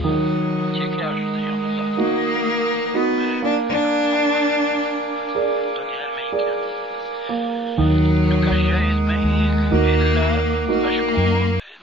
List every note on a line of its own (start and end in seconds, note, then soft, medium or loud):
0.00 3.39 D#3 soft
0.00 0.14 G#3 medium
0.00 0.14 F4 medium
0.00 0.14 G#4 medium
0.00 11.60 A#4 medium
0.00 3.39 D#5 medium
0.00 3.39 F#5 medium
0.00 3.39 D#6 medium
0.06 0.98 F#3 medium
1.03 2.01 G#3 medium
1.97 2.91 A#3 soft
1.97 2.97 A#3 medium
1.97 2.92 D#4 soft
1.97 2.92 F#4 soft
2.94 3.43 B3 medium
2.94 3.41 D#4 soft
2.94 3.42 F#4 soft
2.94 3.41 A#4 soft
3.42 7.26 A#3 medium
3.42 3.55 D4 medium
3.42 7.62 F5 medium
3.42 7.62 G#5 medium
3.42 7.62 D6 medium
3.70 5.58 D4 medium
5.35 6.29 G#4 soft
5.35 6.30 A#4 soft
5.35 6.30 D5 soft
6.32 7.27 G#4 soft
6.32 7.27 A#4 soft
6.32 7.27 D5 soft
7.29 7.76 A#3 medium
7.78 8.47 D#2 medium
7.78 11.60 D#3 medium
7.78 8.79 F#3 medium
7.78 11.60 D#5 medium
7.78 11.60 F#5 medium
7.78 9.70 D#6 medium
8.51 9.20 D#2 medium
8.77 9.75 G#3 medium
9.24 9.69 D#2 medium
9.71 10.69 D#2 medium
9.71 10.70 A#3 medium
9.71 10.65 D#4 soft
9.71 10.66 F#4 soft
9.71 10.66 A#4 soft
9.71 11.60 D6 medium
10.68 11.14 A#1 medium
10.68 11.60 A#3 medium
10.68 11.60 D#4 soft
10.68 11.60 F#4 soft
10.68 11.60 A#4 soft
11.17 11.60 F#2 medium